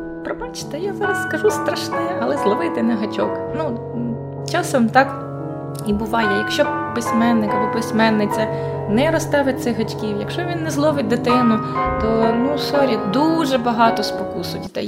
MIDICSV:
0, 0, Header, 1, 2, 480
1, 0, Start_track
1, 0, Tempo, 1008403
1, 287, Time_signature, 6, 3, 24, 8
1, 287, Tempo, 886263
1, 2207, Tempo, 829876
1, 5087, Tempo, 862069
1, 6047, Tempo, 902256
1, 6527, Tempo, 1003344
1, 7007, Tempo, 1109057
1, 7834, End_track
2, 0, Start_track
2, 0, Title_t, "Grand piano"
2, 0, Program_c, 0, 0
2, 0, Control_c, 0, 64, 127
2, 0, Note_on_c, 0, 52, 19
2, 0, Note_on_c, 0, 56, 20
2, 0, Note_on_c, 0, 59, 20
2, 0, Note_on_c, 0, 66, 21
2, 0, Note_on_c, 0, 76, 18
2, 0, Note_on_c, 0, 80, 18
2, 0, Note_on_c, 0, 83, 16
2, 0, Note_on_c, 0, 90, 18
2, 267, Note_off_c, 0, 52, 0
2, 269, Note_off_c, 0, 56, 0
2, 269, Note_off_c, 0, 59, 0
2, 269, Note_off_c, 0, 76, 0
2, 270, Note_off_c, 0, 66, 0
2, 273, Note_off_c, 0, 80, 0
2, 282, Note_off_c, 0, 83, 0
2, 285, Note_on_c, 0, 38, 34
2, 290, Note_off_c, 0, 90, 0
2, 297, Control_c, 0, 64, 0
2, 390, Control_c, 0, 64, 127
2, 404, Note_on_c, 0, 45, 28
2, 520, Note_on_c, 0, 90, 64
2, 522, Note_on_c, 0, 44, 26
2, 523, Note_on_c, 0, 78, 53
2, 528, Note_on_c, 0, 85, 47
2, 600, Note_off_c, 0, 45, 0
2, 646, Note_off_c, 0, 44, 0
2, 649, Note_on_c, 0, 45, 28
2, 749, Note_off_c, 0, 78, 0
2, 752, Note_off_c, 0, 85, 0
2, 761, Note_on_c, 0, 86, 63
2, 765, Note_off_c, 0, 90, 0
2, 766, Note_on_c, 0, 44, 26
2, 769, Note_on_c, 0, 81, 50
2, 770, Note_on_c, 0, 74, 44
2, 841, Note_off_c, 0, 45, 0
2, 887, Note_off_c, 0, 44, 0
2, 890, Note_on_c, 0, 45, 30
2, 991, Note_off_c, 0, 81, 0
2, 992, Note_off_c, 0, 74, 0
2, 999, Note_on_c, 0, 85, 61
2, 1002, Note_on_c, 0, 54, 33
2, 1004, Note_off_c, 0, 86, 0
2, 1006, Note_on_c, 0, 80, 49
2, 1007, Note_on_c, 0, 73, 49
2, 1081, Note_off_c, 0, 45, 0
2, 1127, Note_on_c, 0, 45, 30
2, 1197, Note_off_c, 0, 54, 0
2, 1230, Note_off_c, 0, 73, 0
2, 1230, Note_off_c, 0, 80, 0
2, 1240, Note_on_c, 0, 83, 59
2, 1243, Note_off_c, 0, 85, 0
2, 1243, Note_on_c, 0, 62, 32
2, 1246, Note_on_c, 0, 71, 43
2, 1247, Note_on_c, 0, 78, 46
2, 1320, Note_off_c, 0, 45, 0
2, 1367, Note_on_c, 0, 45, 30
2, 1436, Note_off_c, 0, 62, 0
2, 1482, Note_on_c, 0, 54, 26
2, 1556, Note_off_c, 0, 45, 0
2, 1597, Note_on_c, 0, 45, 26
2, 1673, Note_off_c, 0, 54, 0
2, 1699, Note_off_c, 0, 38, 0
2, 1700, Note_off_c, 0, 71, 0
2, 1700, Note_off_c, 0, 78, 0
2, 1706, Note_on_c, 0, 82, 52
2, 1711, Note_on_c, 0, 42, 37
2, 1715, Note_on_c, 0, 76, 41
2, 1717, Note_on_c, 0, 70, 43
2, 1718, Note_off_c, 0, 83, 0
2, 1719, Note_off_c, 0, 45, 0
2, 1732, Control_c, 0, 64, 0
2, 1834, Control_c, 0, 64, 127
2, 1840, Note_on_c, 0, 49, 24
2, 1958, Note_on_c, 0, 47, 26
2, 2037, Note_off_c, 0, 49, 0
2, 2083, Note_off_c, 0, 47, 0
2, 2090, Note_on_c, 0, 49, 33
2, 2206, Note_on_c, 0, 47, 26
2, 2284, Note_off_c, 0, 49, 0
2, 2332, Note_off_c, 0, 47, 0
2, 2340, Note_on_c, 0, 49, 33
2, 2460, Note_on_c, 0, 51, 33
2, 2530, Note_off_c, 0, 49, 0
2, 2580, Note_on_c, 0, 49, 30
2, 2649, Note_off_c, 0, 51, 0
2, 2692, Note_on_c, 0, 61, 31
2, 2694, Note_on_c, 0, 75, 28
2, 2710, Note_on_c, 0, 80, 26
2, 2730, Note_on_c, 0, 85, 27
2, 2747, Note_on_c, 0, 88, 24
2, 2768, Note_off_c, 0, 49, 0
2, 2811, Note_on_c, 0, 49, 30
2, 2883, Note_off_c, 0, 61, 0
2, 2904, Note_off_c, 0, 76, 0
2, 2905, Note_off_c, 0, 70, 0
2, 2922, Note_off_c, 0, 82, 0
2, 2928, Note_on_c, 0, 51, 29
2, 3001, Note_off_c, 0, 49, 0
2, 3061, Note_on_c, 0, 49, 23
2, 3118, Note_off_c, 0, 51, 0
2, 3137, Note_off_c, 0, 42, 0
2, 3143, Note_off_c, 0, 75, 0
2, 3152, Note_off_c, 0, 80, 0
2, 3161, Note_off_c, 0, 85, 0
2, 3167, Note_on_c, 0, 38, 41
2, 3170, Note_off_c, 0, 88, 0
2, 3172, Note_off_c, 0, 49, 0
2, 3175, Control_c, 0, 64, 0
2, 3267, Control_c, 0, 64, 127
2, 3287, Note_on_c, 0, 45, 30
2, 3407, Note_on_c, 0, 90, 78
2, 3410, Note_on_c, 0, 44, 29
2, 3411, Note_on_c, 0, 84, 56
2, 3413, Note_on_c, 0, 78, 55
2, 3475, Note_off_c, 0, 45, 0
2, 3526, Note_off_c, 0, 44, 0
2, 3532, Note_on_c, 0, 45, 34
2, 3632, Note_off_c, 0, 84, 0
2, 3634, Note_off_c, 0, 78, 0
2, 3647, Note_off_c, 0, 90, 0
2, 3649, Note_on_c, 0, 86, 69
2, 3653, Note_on_c, 0, 44, 32
2, 3655, Note_on_c, 0, 74, 50
2, 3657, Note_on_c, 0, 81, 59
2, 3724, Note_off_c, 0, 45, 0
2, 3768, Note_on_c, 0, 45, 30
2, 3773, Note_off_c, 0, 44, 0
2, 3881, Note_off_c, 0, 74, 0
2, 3881, Note_off_c, 0, 81, 0
2, 3888, Note_on_c, 0, 84, 68
2, 3895, Note_off_c, 0, 86, 0
2, 3895, Note_on_c, 0, 50, 39
2, 3895, Note_on_c, 0, 80, 59
2, 3896, Note_on_c, 0, 72, 56
2, 3966, Note_off_c, 0, 45, 0
2, 4015, Note_on_c, 0, 45, 35
2, 4089, Note_off_c, 0, 50, 0
2, 4121, Note_off_c, 0, 72, 0
2, 4121, Note_off_c, 0, 80, 0
2, 4134, Note_off_c, 0, 84, 0
2, 4134, Note_on_c, 0, 83, 75
2, 4139, Note_on_c, 0, 60, 35
2, 4143, Note_on_c, 0, 78, 56
2, 4144, Note_on_c, 0, 71, 55
2, 4208, Note_off_c, 0, 45, 0
2, 4253, Note_on_c, 0, 45, 36
2, 4329, Note_off_c, 0, 60, 0
2, 4383, Note_on_c, 0, 50, 39
2, 4443, Note_off_c, 0, 45, 0
2, 4499, Note_on_c, 0, 45, 28
2, 4566, Note_off_c, 0, 50, 0
2, 4586, Note_off_c, 0, 38, 0
2, 4589, Note_off_c, 0, 71, 0
2, 4589, Note_off_c, 0, 78, 0
2, 4607, Note_off_c, 0, 83, 0
2, 4612, Note_off_c, 0, 45, 0
2, 4614, Note_on_c, 0, 82, 62
2, 4618, Control_c, 0, 64, 0
2, 4620, Note_on_c, 0, 30, 49
2, 4620, Note_on_c, 0, 70, 47
2, 4620, Note_on_c, 0, 76, 54
2, 4710, Control_c, 0, 64, 127
2, 4730, Note_on_c, 0, 37, 30
2, 4853, Note_on_c, 0, 35, 36
2, 4919, Note_off_c, 0, 37, 0
2, 4970, Note_off_c, 0, 35, 0
2, 4977, Note_on_c, 0, 37, 40
2, 5091, Note_on_c, 0, 35, 33
2, 5166, Note_off_c, 0, 37, 0
2, 5203, Note_on_c, 0, 37, 38
2, 5209, Note_off_c, 0, 35, 0
2, 5324, Note_on_c, 0, 51, 38
2, 5396, Note_off_c, 0, 37, 0
2, 5443, Note_on_c, 0, 37, 38
2, 5516, Note_off_c, 0, 51, 0
2, 5569, Note_on_c, 0, 61, 39
2, 5635, Note_off_c, 0, 37, 0
2, 5697, Note_on_c, 0, 37, 38
2, 5759, Note_off_c, 0, 61, 0
2, 5788, Note_off_c, 0, 70, 0
2, 5788, Note_off_c, 0, 76, 0
2, 5808, Note_off_c, 0, 82, 0
2, 5816, Note_on_c, 0, 51, 36
2, 5884, Note_off_c, 0, 37, 0
2, 5934, Note_on_c, 0, 37, 34
2, 6006, Note_off_c, 0, 51, 0
2, 6032, Note_off_c, 0, 30, 0
2, 6052, Note_off_c, 0, 37, 0
2, 6057, Control_c, 0, 64, 0
2, 6062, Note_on_c, 0, 32, 49
2, 6148, Control_c, 0, 64, 127
2, 6175, Note_on_c, 0, 39, 36
2, 6281, Note_on_c, 0, 87, 97
2, 6287, Note_on_c, 0, 82, 68
2, 6289, Note_on_c, 0, 37, 38
2, 6289, Note_on_c, 0, 75, 66
2, 6361, Note_off_c, 0, 39, 0
2, 6407, Note_off_c, 0, 37, 0
2, 6412, Note_on_c, 0, 39, 38
2, 6513, Note_off_c, 0, 82, 0
2, 6514, Note_off_c, 0, 75, 0
2, 6526, Note_on_c, 0, 84, 80
2, 6527, Note_off_c, 0, 87, 0
2, 6532, Note_on_c, 0, 37, 35
2, 6534, Note_on_c, 0, 78, 61
2, 6537, Note_on_c, 0, 72, 66
2, 6600, Note_off_c, 0, 39, 0
2, 6639, Note_on_c, 0, 39, 43
2, 6645, Note_off_c, 0, 37, 0
2, 6749, Note_off_c, 0, 78, 0
2, 6750, Note_off_c, 0, 72, 0
2, 6753, Note_on_c, 0, 82, 76
2, 6756, Note_on_c, 0, 54, 43
2, 6756, Note_on_c, 0, 77, 60
2, 6757, Note_on_c, 0, 70, 67
2, 6761, Note_off_c, 0, 84, 0
2, 6833, Note_off_c, 0, 39, 0
2, 6882, Note_on_c, 0, 39, 40
2, 6955, Note_off_c, 0, 54, 0
2, 6988, Note_off_c, 0, 70, 0
2, 6988, Note_off_c, 0, 77, 0
2, 7001, Note_on_c, 0, 80, 78
2, 7003, Note_on_c, 0, 60, 37
2, 7004, Note_off_c, 0, 82, 0
2, 7005, Note_on_c, 0, 68, 53
2, 7008, Note_on_c, 0, 75, 62
2, 7077, Note_off_c, 0, 39, 0
2, 7126, Note_on_c, 0, 39, 39
2, 7192, Note_off_c, 0, 60, 0
2, 7239, Note_on_c, 0, 54, 30
2, 7315, Note_off_c, 0, 39, 0
2, 7358, Note_on_c, 0, 39, 29
2, 7434, Note_off_c, 0, 54, 0
2, 7466, Note_off_c, 0, 68, 0
2, 7468, Note_off_c, 0, 75, 0
2, 7474, Note_off_c, 0, 32, 0
2, 7481, Note_on_c, 0, 78, 69
2, 7482, Note_off_c, 0, 80, 0
2, 7483, Note_off_c, 0, 39, 0
2, 7484, Note_on_c, 0, 66, 48
2, 7485, Note_on_c, 0, 73, 45
2, 7487, Note_on_c, 0, 35, 43
2, 7493, Control_c, 0, 64, 0
2, 7595, Control_c, 0, 64, 127
2, 7606, Note_on_c, 0, 42, 32
2, 7731, Note_on_c, 0, 40, 28
2, 7799, Note_off_c, 0, 42, 0
2, 7834, Note_off_c, 0, 35, 0
2, 7834, Note_off_c, 0, 40, 0
2, 7834, Note_off_c, 0, 66, 0
2, 7834, Note_off_c, 0, 73, 0
2, 7834, Note_off_c, 0, 78, 0
2, 7834, End_track
0, 0, End_of_file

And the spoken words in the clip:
пробачте, я зараз скажу страшне, але зловити на гачок. Ну, часом так і буває. Якщо письменник або письменниця не розставить цих гачків, якщо він не зловить дитину, то ну sorry, дуже багато спокус у дітей.